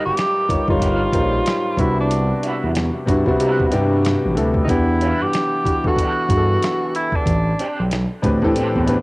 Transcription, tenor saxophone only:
0.05 G4
0.70 F4
1.79 E4
2.00 D4
4.64 D#4
4.70 E4
5.22 G4
5.87 F#4
6.95 E4
7.16 D4

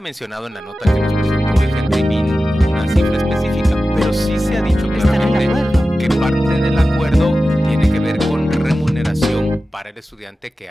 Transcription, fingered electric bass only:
0.87 G#1
1.56 C#2
1.92 D#2
2.96 F1
3.65 A#1
4.01 G#1
5.05 C#2
5.74 F2
6.09 C#2
7.14 D#2
7.84 G#2
8.18 D#2
9.22 G#1

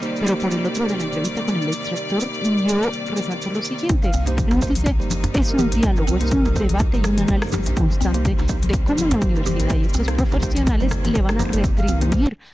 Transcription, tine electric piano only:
0.02 A#3 D#4 G4 C5
3.90 A#3 D#4 G4 C5
4.27 A#3 D#4 G4 C5
4.62 A#3 D#4 G4 C5
5.00 A#3 D#4 G4 C5
5.35 A#3 D#4 G4 C5
5.83 A#3 D#4 G4 C5
6.21 A#3 D#4 G4 C5
6.56 A#3 D#4 G4 C5
6.94 A#3 D#4 G4 C5
7.28 A#3 D#4 G4 C5
7.77 A#3 D#4 G4 C5
8.14 A#3 D#4 G4 C5
8.49 A#3 D#4 G4 C5
8.87 A#3 D#4 G4 C5
9.22 A#3 D#4 G4 C5
9.70 A#3 D#4 G4 C5
10.08 A#3 D#4 G4 C5
10.43 A#3 D#4 G4 C5
10.81 A#3 D#4 G4 C5
11.29 A#3 D#4 G4 C5
11.40 A#3 D#4 G4 C5
11.64 A#3 D#4 G4 C5
12.01 A#3 D#4 G4 C5

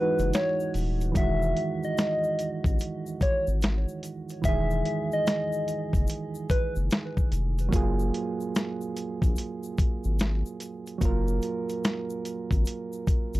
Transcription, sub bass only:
0.19 F#1
0.74 D#1
1.15 E1
2.65 A1
3.47 G#1
4.44 E1
5.93 F#1
6.76 F#1
7.32 F1
7.73 F#1
9.22 A#1
10.05 G#1
11.02 F#1
12.51 G#1
13.34 G#1

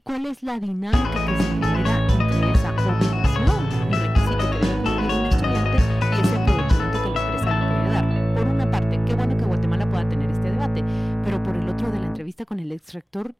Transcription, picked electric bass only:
0.93 A1
1.64 A1
2.09 A1
2.55 A1
2.78 A1
3.25 C#2
3.47 A1
4.16 G#1
4.86 G#1
5.32 G#1
5.78 A1
6.02 A1
6.47 C#2
6.72 A1
7.42 A1

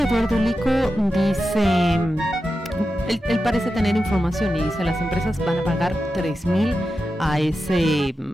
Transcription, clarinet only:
0.05 F#5
0.20 E5
0.31 D5
0.58 B4
1.12 C#5
1.39 D#5
1.65 F5
2.19 A#5
2.33 F#5
2.43 E5
2.70 C#5
3.23 D5
3.52 E5
3.79 F#5
4.34 D5
4.61 E5
4.86 F#5
5.39 B4
5.68 C#5
5.94 C#5
6.47 C#5
6.63 D5
6.72 C#5
6.98 C#5

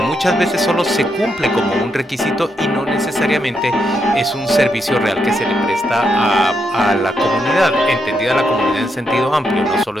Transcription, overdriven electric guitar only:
Already playing: A#5
0.12 G5
0.31 F5
0.51 D5
0.68 C5
0.86 A#4
1.06 G4
1.25 F4
3.57 A#5
3.94 G#5
4.13 F5
4.33 D5
5.29 A#4
6.05 G#4
6.44 F4
7.20 D#4
7.38 C#4
7.77 D#4
9.66 G#4

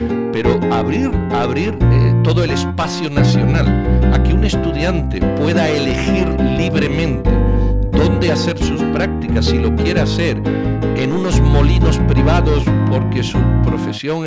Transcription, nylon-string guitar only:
Already playing: A#2
0.09 A#3 C#4 G4
0.44 F3 C4 D#4 G#4
0.61 C4 D#4 G#4
1.12 C3
1.30 C4 D#4 G#4
1.80 A#2 F3 C#4 F4
2.48 F3 C#4 F4
2.82 F3 C#4 F4
3.16 B2 G3 D4 F4
3.33 G3 D4 F4
3.65 G3 D4 F4
3.84 B2
4.02 G3 D4 F4
4.52 C3 G3 C4 E4
5.21 G2 G3 C4 E4
5.54 G3 C4 E4
5.89 C3
6.07 G3 C4 E4
6.38 G3 C4 E4
6.58 G2
6.75 G3 C4 E4
7.26 G2 F3 A#3 C#4
7.93 G2 F3 A#3 C#4
8.26 F3 A#3 C#4
8.61 D#3 A#3 C#4 G4
8.79 A#3 C#4 G4
9.29 A#2
9.46 A#3 C#4 G4
9.77 D#3 G#3 C4
9.96 G#2
10.45 D#3 G#3 C4
10.64 D#3
10.82 D#3 G#3 C4
11.32 A#2 F3 G#3 C#4
11.80 F3 G#3 C#4
11.99 F2
12.16 F3 G#3 C#4
12.66 G#2 F3 C4 D#4
13.34 G#2 F3 C4 D#4
13.67 F3 C4 D#4

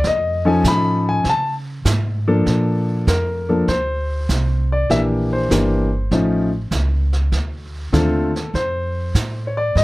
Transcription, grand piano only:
0.07 D#5
0.45 F3 C#4 D#4 A4 G#5
0.68 B5
1.09 G#5
1.30 A5
2.28 F3 A#3 D4 A4
3.08 A#4
3.49 F3 A#3 D4 A4
3.69 C5
4.72 D5
4.90 E3 A#3 D4 G4 E5
5.33 C5
5.51 E3 A#3 D4 G4
6.11 F3 A3 C#4 D#4
7.92 D3 A3 C4 F4 A4
8.55 C5
9.47 C#5
9.57 D5
9.77 D#5

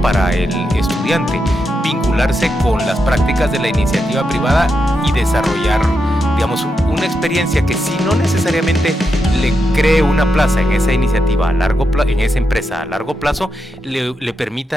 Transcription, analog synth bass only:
0.13 F#1
0.71 G#1
1.27 A1
1.46 A1
2.03 A1
2.41 G#1
2.60 G#1
2.98 G#1
3.17 A1
3.75 G1
4.31 A1
4.50 A1
5.07 B1
5.45 A1
5.64 A1
5.83 D2
6.79 E2
7.35 F#2
7.53 F#2
8.11 F#2
8.49 E2
8.68 E2
9.06 F1
9.25 F#1

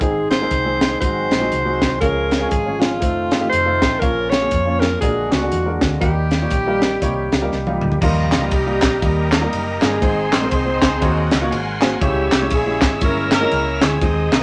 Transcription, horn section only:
8.02 F3 A#3 F4
8.53 G3 A#3 D#4 G4
9.03 A#3 D#4 G4 A#4
9.33 A#3 D#4 G4 A#4
9.83 G#3 C4 D#4 G#4
10.33 C4 C5
10.52 C4 D#4 G#4 C5
12.01 G3 C#4 E4 G4
12.53 G#3 C#4 E4 G#4
13.03 A#3 C#4 E4 A#4
13.32 A#3 C#4 E4 A#4
13.82 G#3 C4 D#4 G#4
14.33 A#3 A#4

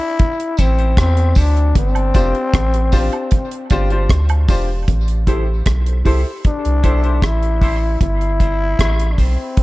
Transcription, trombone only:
Already playing: E4
0.60 C4
1.01 C4
1.39 D4
1.78 C4
6.47 D4
7.25 E4
8.03 E4
9.13 D4
9.20 C4

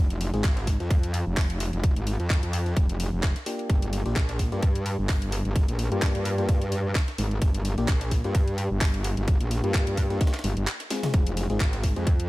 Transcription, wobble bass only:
Already playing: F1
0.34 G#1
0.80 F2
1.27 F1
1.73 F1
1.96 G#1
2.20 F2
2.43 F2
2.77 F1
3.13 F1
3.70 G1
4.06 A#1
4.52 G2
4.99 G1
5.45 G1
5.68 A#1
5.92 G2
6.15 G2
6.49 G2
7.18 G#1
7.42 G1
7.78 A#1
8.24 G2
8.71 G1
9.17 G1
9.41 A#1
9.64 G2
9.87 G2
10.44 G1
10.57 G1
11.14 F1
11.50 G#1
11.96 F2

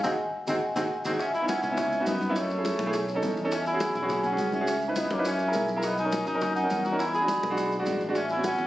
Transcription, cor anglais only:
0.04 C4
0.49 C4
0.76 C4
1.05 C4
1.20 C#4
1.34 E4
1.48 C#4
1.63 C#4
2.07 B3
2.37 A3
3.52 C#4
3.67 E4
3.95 E4
4.25 C#4
4.55 C#4
4.98 B3
5.13 A#3
5.26 C#4
5.84 B3
5.99 D#4
6.27 D#4
6.56 D#4
6.85 F#4
6.99 E4
7.14 G#4
8.16 C#4
8.31 E4
8.46 C#4

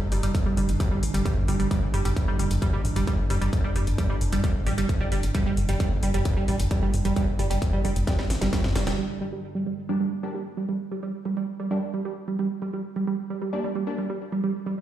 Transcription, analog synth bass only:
0.01 G1
0.12 G1
0.23 G1
0.46 G1
0.57 G1
0.69 G1
0.91 G1
1.03 A1
1.14 G1
1.37 G2
1.48 G1
1.60 G1
1.82 G1
1.94 G1
2.05 G1
2.28 G1
2.39 G1
2.51 G1
2.73 G1
2.85 A1
2.96 G1
3.19 G1
3.30 G1
3.41 G1
3.64 G1
3.75 G1
3.87 G1
4.10 G1
4.21 G1
4.33 G1
4.55 G1
4.67 A1
4.78 G1
5.01 G1
5.12 G1
5.23 G1
5.46 G1
5.57 G1
5.69 G1
5.91 G1
6.03 G1
6.14 G1
6.37 G1
6.48 A1
6.60 G1
6.82 G1
6.94 G1
7.05 G1
7.28 G1
7.39 G1
7.50 G1
7.73 G1
7.84 G1
7.96 G1
8.19 G1
8.30 A1
8.42 G1
8.64 G2
8.76 G1
8.87 F1

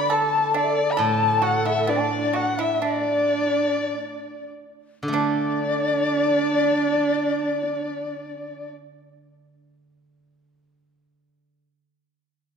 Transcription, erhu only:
Already playing: B5
0.13 A5
0.57 D5
0.92 B5
1.01 A5
1.43 F#5
1.66 E5
1.89 D5
2.36 F#5
2.60 E5
2.84 D5
5.13 D5

